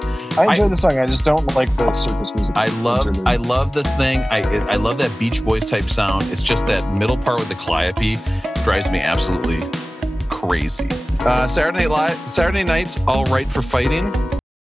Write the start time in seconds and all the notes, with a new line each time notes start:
Already playing: B3 D#4 F#4 A#4
0.02 G#1, closed hi-hat
0.20 closed hi-hat
0.31 snare, clap, closed hi-hat
0.61 G#1, kick, closed hi-hat
0.78 kick, closed hi-hat
0.90 closed hi-hat
1.08 B1, snare
1.20 kick, closed hi-hat
1.37 G#1, closed hi-hat
1.49 G#1, snare, clap, closed hi-hat
1.67 G#1, kick
1.78 F#1 C#4 E4 G#4 A#4, closed hi-hat
1.97 closed hi-hat
2.08 closed hi-hat
2.38 F#1, kick, closed hi-hat
2.55 snare, closed hi-hat
2.67 snare, clap, closed hi-hat
2.96 C#2, kick, closed hi-hat
3.14 closed hi-hat
3.26 F#1, kick, closed hi-hat
3.44 snare
3.55 F#2, kick, closed hi-hat
3.73 closed hi-hat
3.85 C#2 E5 G#5, snare, clap, closed hi-hat
4.14 F#1 D#5 F#5, kick, closed hi-hat
4.32 C#5 E5, closed hi-hat
4.43 G#1 B3 D#4 F#4 A#4, kick, closed hi-hat
4.61 muted clean electric guitar stroke
4.73 G#1 B3, closed hi-hat
4.91 C#4, closed hi-hat
5.03 snare, clap, closed hi-hat
5.32 G#1 D#4, kick, closed hi-hat
5.50 kick, closed hi-hat
5.62 D#4, closed hi-hat
5.80 B1, snare
5.91 muted clean electric guitar stroke, kick, closed hi-hat
6.09 G#1 C#4, closed hi-hat
6.20 G#1 B3, snare, clap, closed hi-hat
6.38 G#1, kick
6.49 F#1 C#4 E4 G#4 A#4, muted clean electric guitar stroke, closed hi-hat
6.67 A#3, closed hi-hat
6.79 closed hi-hat
6.97 muted clean electric guitar stroke
7.09 F#1 C#4, kick, closed hi-hat
7.26 D#4, closed hi-hat
7.38 snare, clap, closed hi-hat
7.67 C#2 E4, kick, closed hi-hat
7.86 closed hi-hat
7.97 F#1 E4, kick, closed hi-hat
8.15 snare
8.26 F#2, muted clean electric guitar stroke, kick, closed hi-hat
8.44 D#4 C#5 E5, closed hi-hat
8.56 C#2, snare, clap, closed hi-hat
8.74 D#5 F#5
8.85 F#1 C#4 E5 G#5, kick, closed hi-hat
9.03 C#5 E5, closed hi-hat
9.14 G#1 B3 D#4 F#4 A#4, kick, closed hi-hat
9.33 muted clean electric guitar stroke
9.44 G#1 B3, closed hi-hat
9.62 C#4, closed hi-hat
9.73 snare, clap, closed hi-hat
10.03 G#1 D#4, kick, closed hi-hat
10.20 kick, closed hi-hat
10.32 D#4, closed hi-hat
10.50 B1, snare
10.61 muted clean electric guitar stroke, kick, closed hi-hat
10.79 G#1 C#4, closed hi-hat
10.91 G#1 B3, snare, clap, closed hi-hat
11.09 G#1, kick
11.20 F#1 C#4 E4 G#4 A#4, muted clean electric guitar stroke, closed hi-hat
11.38 A#3, closed hi-hat
11.49 closed hi-hat
11.68 muted clean electric guitar stroke
11.79 F#1 A#3, kick, closed hi-hat
11.96 C#4, snare, closed hi-hat
12.08 snare, clap, closed hi-hat
12.38 C#2 A#3, kick, closed hi-hat
12.56 closed hi-hat
12.67 F#1 A#3, kick, closed hi-hat
12.85 snare
12.96 F#2, muted clean electric guitar stroke, kick, closed hi-hat
13.14 C#2 G#3, closed hi-hat
13.26 F#2, snare, clap, closed hi-hat
13.44 F#1
13.55 A#3, kick, closed hi-hat
13.74 D#2, closed hi-hat
13.84 G#1 B3 D#4 F#4 A#4, kick, closed hi-hat
14.02 muted clean electric guitar stroke
14.14 G#1 B3, kick, closed hi-hat
14.32 C#4, kick, closed hi-hat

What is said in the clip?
I enjoy the song. I just don't like the circus music. I love, interlude. I love this thing. I I love that Beach Boys type sound. It's just that middle part with the calliope drives me absolutely crazy. Uh, Saturday Night Live, Saturday Night's All Right for Fighting.